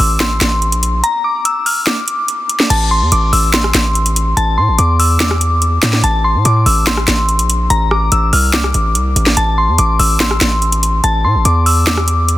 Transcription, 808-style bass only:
0.00 0.39 A1 loud
0.41 0.74 A1 loud
0.72 1.02 A#1 loud
2.70 3.03 A1 loud
3.01 3.11 E2 loud
3.12 3.32 A1 loud
3.33 3.73 A1 loud
3.74 4.34 A1 loud
4.37 4.59 A1 loud
4.58 4.70 A2 loud
4.68 4.78 A1 loud
4.79 5.79 E2 loud
5.83 6.03 A2 loud
6.04 6.36 A1 loud
6.35 6.45 A2 loud
6.45 6.65 A2 loud
6.66 7.06 A1 loud
7.08 7.40 A1 loud
7.39 7.69 A#1 loud
7.70 8.10 A1 loud
8.12 8.32 A1 loud
8.33 8.73 C2 loud
8.74 8.97 A1 loud
8.95 9.15 C2 loud
9.16 9.36 A1 loud
9.37 9.70 A1 loud
9.68 9.78 E2 loud
9.79 9.99 A1 loud
9.99 10.39 A1 loud
10.41 11.01 A1 loud
11.04 11.26 A1 loud
11.24 11.36 A2 loud
11.35 11.45 A1 loud
11.45 12.37 E2 loud

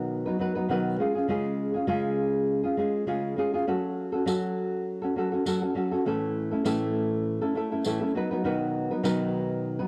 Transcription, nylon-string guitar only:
0.00 0.25 B2 medium
0.00 0.25 D#3 medium
0.00 0.26 F#3 medium
0.00 0.26 B3 medium
0.00 0.26 D#4 medium
0.00 0.24 B4 medium
0.26 0.38 F#3 soft
0.26 0.39 B3 soft
0.26 0.39 D#4 medium
0.26 0.39 B4 medium
0.39 0.56 F#3 medium
0.39 0.56 B3 medium
0.39 0.55 D#4 medium
0.39 0.54 B4 medium
0.55 0.69 F#3 soft
0.55 0.69 B3 soft
0.55 0.69 D#4 soft
0.55 0.69 B4 medium
0.69 0.99 B2 medium
0.69 0.99 D#3 medium
0.69 0.98 F#3 medium
0.69 0.99 B3 medium
0.69 1.00 D#4 medium
0.69 1.00 B4 medium
0.98 1.15 G#3 medium
0.98 1.16 C#4 medium
0.98 1.15 F4 medium
0.98 1.14 G#4 medium
1.15 1.28 C#4 soft
1.15 1.29 F4 soft
1.15 1.28 G#4 medium
1.28 1.75 C#3 medium
1.28 1.75 G#3 medium
1.28 1.75 C#4 medium
1.28 1.75 F4 medium
1.28 1.73 G#4 medium
1.74 1.87 C#4 soft
1.74 1.87 F4 soft
1.74 1.87 G#4 soft
1.87 2.64 C#3 medium
1.87 2.64 G#3 medium
1.87 2.65 C#4 medium
1.87 2.64 F4 medium
1.87 2.62 G#4 medium
2.63 2.77 C#4 soft
2.63 2.78 F4 soft
2.63 2.77 G#4 medium
2.77 3.06 G#3 medium
2.77 3.06 C#4 medium
2.77 3.07 F4 medium
2.77 3.07 G#4 medium
3.07 3.37 C#3 medium
3.07 3.35 G#3 medium
3.07 3.37 C#4 medium
3.07 3.37 F4 medium
3.07 3.38 G#4 medium
3.37 3.53 G#3 medium
3.37 3.54 C#4 medium
3.37 3.54 F4 medium
3.37 3.53 G#4 medium
3.54 3.66 C#4 soft
3.54 3.68 F4 medium
3.54 3.67 G#4 medium
3.67 4.13 F#3 medium
3.67 4.14 C#4 medium
3.67 4.12 F#4 medium
3.67 4.11 A4 medium
4.12 4.25 C#4 soft
4.12 4.26 F#4 soft
4.12 4.26 A4 soft
4.26 5.02 F#3 medium
4.26 5.04 C#4 medium
4.26 5.02 F#4 medium
4.26 5.01 A4 medium
5.01 5.15 C#4 soft
5.01 5.16 F#4 soft
5.01 5.16 A4 medium
5.15 5.32 F#3 medium
5.15 5.33 C#4 medium
5.15 5.32 F#4 medium
5.15 5.30 A4 medium
5.32 5.45 C#4 soft
5.32 5.45 F#4 soft
5.32 5.45 A4 soft
5.46 5.62 F#3 medium
5.46 5.62 C#4 medium
5.46 5.62 F#4 medium
5.46 5.61 A4 medium
5.62 5.74 C#4 soft
5.62 5.75 F#4 soft
5.62 5.75 A4 soft
5.75 5.92 F#3 medium
5.75 5.92 C#4 medium
5.75 5.92 F#4 medium
5.75 5.90 A4 medium
5.91 6.05 C#4 soft
5.91 6.06 F#4 medium
5.91 6.05 A4 medium
6.05 6.52 A2 medium
6.05 6.52 E3 medium
6.05 6.52 A3 medium
6.05 6.52 C#4 medium
6.05 6.51 E4 medium
6.05 6.50 A4 medium
6.51 6.64 A3 soft
6.51 6.64 C#4 soft
6.51 6.65 E4 medium
6.51 6.65 A4 soft
6.64 7.41 A2 medium
6.64 7.41 E3 medium
6.64 7.41 A3 medium
6.64 7.41 C#4 medium
6.64 7.41 E4 medium
6.64 7.40 A4 medium
7.41 7.53 A3 soft
7.41 7.54 C#4 soft
7.41 7.55 E4 soft
7.41 7.55 A4 medium
7.55 7.71 A3 medium
7.55 7.71 C#4 medium
7.55 7.71 E4 medium
7.55 7.70 A4 medium
7.72 7.85 A3 soft
7.72 7.85 C#4 soft
7.72 7.85 E4 soft
7.72 7.85 A4 soft
7.85 8.01 A2 medium
7.85 8.01 E3 medium
7.85 8.01 A3 medium
7.85 8.02 C#4 medium
7.85 8.01 E4 medium
7.85 8.00 A4 medium
8.01 8.14 A3 soft
8.01 8.15 C#4 soft
8.01 8.15 E4 soft
8.01 8.14 A4 medium
8.15 8.31 F#3 medium
8.15 8.31 B3 medium
8.15 8.31 D#4 medium
8.15 8.30 B4 medium
8.31 8.44 F#3 soft
8.31 8.44 B3 medium
8.31 8.44 D#4 medium
8.31 8.44 B4 medium
8.44 8.90 B2 medium
8.44 8.90 D#3 medium
8.44 8.90 F#3 medium
8.44 8.91 B3 medium
8.44 8.90 D#4 medium
8.44 8.90 B4 medium
8.91 9.03 F#3 soft
8.91 9.03 B3 medium
8.91 9.03 D#4 medium
8.91 9.04 B4 medium
9.03 9.79 B2 medium
9.03 9.79 D#3 medium
9.03 9.79 F#3 medium
9.03 9.80 B3 medium
9.03 9.79 D#4 medium
9.03 9.78 B4 loud
9.79 9.88 F#3 soft
9.79 9.88 B3 soft
9.79 9.88 D#4 medium
9.79 9.88 B4 medium

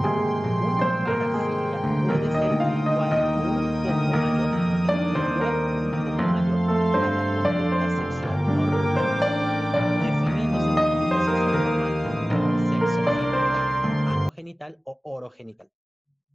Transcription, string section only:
0.00 2.05 G#3 medium
0.00 6.15 G5 medium
0.00 2.05 C6 medium
2.08 6.14 A#4 medium
2.08 6.14 D#6 medium
6.18 8.21 A4 medium
6.18 8.20 F5 medium
6.18 8.20 C6 medium
8.22 10.25 A#4 medium
8.22 10.25 G5 medium
8.22 10.25 D6 medium
10.26 12.29 G4 medium
10.26 12.29 F5 medium
10.26 12.29 D#6 medium
12.30 14.29 A#4 medium
12.30 14.29 D5 medium
12.30 14.29 C6 medium

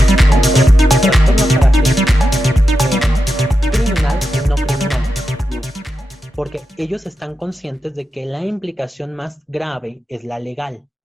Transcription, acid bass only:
0.08 0.15 G3 loud
0.20 0.33 D#3 loud
0.32 0.38 C4 medium
0.43 0.47 C3 medium
0.55 0.62 C3 loud
0.67 0.71 C3 medium
0.79 0.85 D#4 loud
0.91 0.97 C3 loud
1.03 1.09 G3 loud
1.14 1.28 D#3 loud
1.26 1.33 C4 medium
1.38 1.42 C3 medium
1.50 1.56 C3 loud
1.62 1.66 C3 medium
1.74 1.80 D#4 loud
1.85 1.92 C3 loud
1.97 2.04 G3 loud
2.09 2.22 D#3 loud
2.21 2.27 C4 medium
2.32 2.36 C3 medium
2.44 2.51 C3 loud
2.56 2.60 C3 medium
2.68 2.74 D#4 loud
2.80 2.86 C3 loud
2.92 2.98 G3 loud
3.03 3.17 D#3 loud
3.15 3.22 C4 medium
3.27 3.31 C3 medium
3.39 3.45 C3 loud
3.51 3.54 C3 medium
3.62 3.69 D#4 loud
3.74 3.81 C3 loud
3.86 3.93 G3 loud
3.98 4.11 D#3 loud
4.10 4.16 C4 medium
4.21 4.25 C3 medium
4.33 4.40 C3 loud
4.45 4.49 C3 medium
4.57 4.63 D#4 loud
4.69 4.75 C3 loud
4.81 4.87 G3 loud
4.92 5.06 D#3 loud
5.04 5.11 C4 medium
5.16 5.20 C3 medium
5.28 5.34 C3 loud
5.40 5.43 C3 medium
5.51 5.58 D#4 loud
5.63 5.70 C3 loud
5.75 5.82 G3 loud
5.87 6.00 D#3 loud
5.99 6.05 C4 medium
6.10 6.14 C3 medium
6.22 6.29 C3 loud
6.34 6.38 C3 medium
6.46 6.52 D#4 loud
6.58 6.64 C3 loud
6.70 6.76 G3 loud
6.81 6.95 D#3 loud
6.93 7.00 C4 medium
7.05 7.09 C3 medium
7.17 7.23 C3 loud
7.29 7.32 C3 medium
7.40 7.47 D#4 loud
7.52 7.59 C3 loud
7.64 7.70 G3 loud
7.76 7.89 D#3 loud
7.88 7.94 C4 medium
7.99 8.03 C3 medium
8.11 8.18 C3 loud

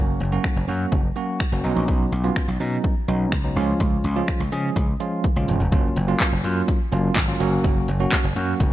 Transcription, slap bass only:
0.00 0.13 F#1 loud
0.20 0.37 F#1 loud
0.56 0.65 F#1 medium
0.68 0.85 F#2 medium
0.92 1.09 F#1 medium
1.52 1.61 F#1 medium
1.64 1.73 B1 loud
1.76 1.85 A#1 medium
1.88 2.05 B1 loud
2.12 2.29 B1 loud
2.48 2.56 B1 medium
2.60 2.77 B2 medium
3.08 3.25 B1 medium
3.32 3.49 C#2 medium
3.56 3.73 C#2 medium
3.80 3.97 C#2 loud
4.04 4.21 C#2 loud
4.40 4.48 C#2 medium
4.52 4.69 C#3 loud
4.76 4.93 C#2 medium
5.36 5.45 C#2 medium
5.48 5.57 E1 loud
5.60 5.69 F1 medium
5.72 5.89 F#1 loud
5.96 6.13 F#1 loud
6.32 6.41 F#1 medium
6.44 6.61 F#2 loud
6.92 7.09 F#1 medium
7.16 7.33 G#1 medium
7.40 7.57 F#1 loud
7.64 7.81 F#1 loud
7.88 8.05 F#1 loud
8.24 8.33 F#1 medium
8.36 8.53 F#2 loud
8.60 8.73 F#1 medium

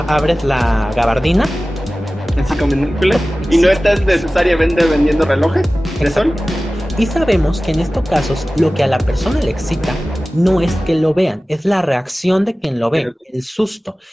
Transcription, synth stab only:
0.71 0.83 G3 medium
0.71 0.83 D4 medium
0.71 0.83 G4 medium
2.39 2.51 B3 medium
2.39 2.51 F#4 medium
2.39 2.51 B4 medium
4.07 4.19 F#3 medium
4.07 4.19 C#4 medium
4.07 4.19 F#4 medium
5.75 5.87 E3 medium
5.75 5.87 B3 medium
5.75 5.87 E4 medium
7.43 7.55 G3 medium
7.43 7.55 D4 medium
7.43 7.55 G4 medium
9.11 9.23 B3 medium
9.11 9.23 F#4 medium
9.11 9.23 B4 medium
10.68 10.83 F#3 medium
10.68 10.83 C#4 medium
10.68 10.83 F#4 loud

